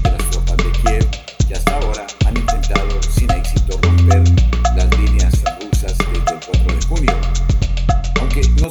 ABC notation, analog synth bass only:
X:1
M:4/4
L:1/16
Q:"Swing 16ths" 1/4=111
K:Eblyd
V:1 name="Analog synth bass" clef=bass
F,,,6- F,,, z4 E,,,3 z2 | F,,,2 E,,,8- E,,,2 F,,4 | B,,,6- B,,, z4 F,,,3 z2 | B,,,2 F,,,12 B,,,2 |]